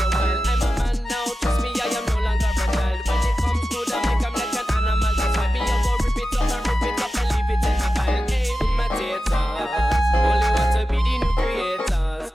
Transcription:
Already playing: E6
0.19 G#3 C#4 E4 G#4
0.61 G#3 C#4 E4 G#4
1.05 A#5
1.28 C#6
1.45 G3 A#3 D#4 G4 D#6
1.84 G3 A#3 D#4 G4 C#6
2.15 B5
2.28 A#5
2.68 G3 A#3 D#4 G4
2.93 A#5
3.08 G3 A#3 D#4 G4 B5
3.33 B5
3.53 C#6
3.76 D#6
3.92 G#3 C#4 E4 G#4 B5
4.16 C#6
4.34 G#3 C#4 E4 G#4 E6
4.56 D#6
4.75 E6
5.19 G#3 C#4 E4 G#4
5.40 A#5
5.59 G#3 C#4 E4 G#4 B5
5.82 B5
6.01 C#6
6.22 D#6
6.41 G#3 B3 D#4 G#4
6.64 B5
6.82 G#3 B3 D#4 G#4
7.04 A#5
7.23 G#5
7.64 G#3 B3 D#4 G#4
8.07 G#3 B3 D#4 G#4
8.50 C6
8.90 G#3 C4 D#4 G4 C#6
9.12 D#6
9.32 G#3 C4 D#4 G4 C6
9.55 G#5 A#5
9.65 A#5
9.73 G#5
10.13 C4 C#4 F4 G#4
10.54 C4 C#4 F4 G#4
10.97 C6
11.37 C4 C#4 G#4 A#4 C#6
11.61 D#6
11.78 C4 C#4 G#4 A#4 C#6

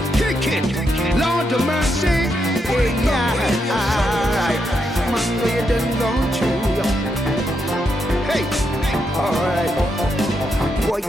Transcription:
Already playing: G1 G2 D3 G3
0.14 C2 C3 G3 C4, kick, open hi-hat
0.39 open hi-hat
0.51 G2 G3 D4
0.63 C2 C3 G3, snare, open hi-hat
0.75 C2 C3 G3
0.87 D#2 D#3 A#3 D#4, kick, open hi-hat
1.00 snare
1.11 kick, open hi-hat
1.23 A#2 A#3 F4 A#4
1.35 open hi-hat
1.59 F2 F3 C4 F4, snare, open hi-hat
1.83 kick, open hi-hat
1.95 G2 G3 D4
2.07 C2 C3 G3, kick, open hi-hat
2.19 C2 C3 G3
2.30 F#2 F#3 C#4 F#4, open hi-hat
2.55 muted picked electric bass stroke, muted overdriven electric guitar stroke, snare, open hi-hat
2.67 C2 C3 G3 C4
2.79 kick, open hi-hat
2.92 snare
3.03 G2 G3 D4, kick, open hi-hat
3.15 F2 F3 C4
3.27 C2 C3 G3 C4, open hi-hat
3.50 A#2 A#3 F4 A#4 C5, snare, open hi-hat
3.75 C2 C3 G3 C4, snare
3.88 floor tom
3.98 A#1 A#2 D3 F3 A#3 D4 A#4, kick, open hi-hat
4.23 A#1 F3 A#3 D4 A#4, kick, open hi-hat
4.37 D5
4.46 A#1 A#2 D3 F3 A#3 D4 A#4, snare, open hi-hat
4.71 G1 A#2 F3 A#3 D4 A#4, kick, open hi-hat
4.75 G5
4.95 F2 A#2 F3 A#3 D4 A#4 F5, kick, open hi-hat
5.20 A#1, snare, open hi-hat
5.42 A#1 A#2 D3 F3 A#3 D4 A#4, snare, open hi-hat
5.47 E5
5.68 C2 C3 G3 C4 E4 C5, kick, open hi-hat
5.92 C2 C3 G3 C4 E4 C5, open hi-hat
5.96 D5
6.16 C2 C4 E4 C5, kick, open hi-hat
6.40 C2 C3 G3 C4 E4 C5, snare, open hi-hat
6.44 E5
6.64 A1 C3 G3 C4 E4 C5, kick, open hi-hat
6.87 G2 C3 G3 C4 E4, kick, open hi-hat
6.92 C5 E5
7.13 C2 D5, snare, open hi-hat
7.36 F#1 C3 G3 C4 E4 C5, snare, open hi-hat
7.60 C3 G3 C4 E4 C5, open hi-hat
7.84 G1 G2 D3 G3 B3 D4 B4, kick, open hi-hat
8.09 G1 G3 B3 D4 B4, kick, open hi-hat
8.23 D5
8.34 G1 G2 D3 G3 B3 D4 B4, snare, open hi-hat
8.57 F1 G2 D3 G3 B3 D4 B4 A5, kick, open hi-hat
8.82 D2 G2 D3 G3 B3 D4 B4, kick, open hi-hat
8.86 G5
9.07 G1, open hi-hat
9.30 F1 G2 D3 G3 B3 D4 B4, snare, open hi-hat
9.34 E5
9.54 G2 D3 G3 B3 B4, open hi-hat
9.78 G1 G2 D3 G3 B3 D4 B4 D5, kick, open hi-hat
10.03 G1 B3 D4 B4, kick, open hi-hat
10.27 G1 G2 D3 G3 B3 D4 B4 E5, snare, open hi-hat
10.51 F1 G2 D3 G3 B3 D4 B4, kick, open hi-hat
10.76 D2 G2 D3 G3 B3 D4 B4 E5, kick, open hi-hat

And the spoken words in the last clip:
Kick it, Lord of mercy. Hey, yeah, alright. Mango, you done gone through, yo. Hey, alright. Boy,